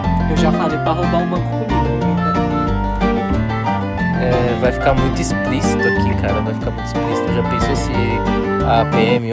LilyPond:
<<
  \new Staff \with { instrumentName = "Mandolin" } { \time 4/4 \key g \minor \tempo 4 = 182 a''8 g''8 f''8 ees''8 f''8 ees''8 g''8 aes''8 | r4. c''8 bes'8 a'8 f'8 a'8 | bes'4. a'8 g'8 a'8 bes'8 b'8 | a''8 g''8 ees''8 cis''8 d''8 f''8 r4 |
d''8 ees''8 g''8 a''8 bes''4. r8 | r4. c''8 bes'8 a'8 f'8 a'8 | bes'4. a'8 g'8 a'8 bes'8 b'8 | }
  \new Staff \with { instrumentName = "Mandolin" } { \time 4/4 \key g \minor r4 <c' f' c'' a''>8 r4. <c' f' c'' a''>8 r8 | r4 <bes f' d'' bes''>8 r4. <bes f' d'' bes''>8 r8 | r4 <bes g' d'' g''>8 r4. <bes g' d'' g''>8 r8 | r4 <c' f' c'' a''>8 r4. <c' f' c'' a''>8 r8 |
r4 <bes g' d'' g''>8 r4. <bes g' d'' g''>8 r8 | r4 <bes f' d'' bes''>8 r4. <bes f' d'' bes''>8 r8 | r4 <bes g' d'' g''>8 r4. <bes g' d'' g''>8 r8 | }
  \new Staff \with { instrumentName = "Five-string banjo" } { \time 4/4 \key g \minor a8 f'8 c'8 g'8 f'8 c'8 g'8 f'8 | bes8 d'8 d'8 bes8 d'8 bes8 d'8 d'8 | d8 d'8 g'8 g8 d'8 g'8 d'8 d'8 | a8 f'8 c'8 g'8 f'8 c'8 g'8 f'8 |
g8 d'8 d'8 g8 d'8 g8 d'8 d'8 | d'8 g'8 d'8 g'8 d'8 d'8 g'8 bes8 | g8 d'8 g'8 g8 d'8 d'8 g8 d'8 | }
  \new Staff \with { instrumentName = "Steel-string acoustic guitar" } { \time 4/4 \key g \minor << { r4 <f a c' f'>8 <c' f'>8 r4 <f a c' f'>4 | r4 <d bes d' f'>8 <d' f'>8 r4 <d bes d' f'>4 | r4 <g bes d' g'>8 <d' g'>8 r2 | r4 <f a c' f'>4 r4 <f a c' f'>8 <c' f'>8 |
r4 <g bes d' g'>8 <d' g'>8 r2 | r4 <d bes d' f'>8 <d' f'>8 r4 <d bes d' f'>8 <d' f'>8 | r4 <g bes d' g'>8 <d' g'>8 r4 <g bes d' g'>4 | } \\ { f,2 c2 | bes,2 f,2 | g,2 a,4 g,4 | f,2 c2 |
g,2 g,4 a,4 | bes,2 f,2 | g,2 d2 | } >> }
  \new Staff \with { instrumentName = "Upright bass" } { \clef bass \time 4/4 \key g \minor f,,2 c,2 | bes,,4 c,4 bes,,4 a,,4 | g,,2 d,2 | f,,2 bes,,4 a,,4 |
g,,2 d,2 | bes,,2 bes,,4 a,,4 | g,,2 d,2 | }
>>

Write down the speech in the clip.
Eu já falei pra roubar um banco comigo, ninguém quer. É, vai ficar muito explícito aqui, cara. Vai ficar muito explícito. Já pensou se a PM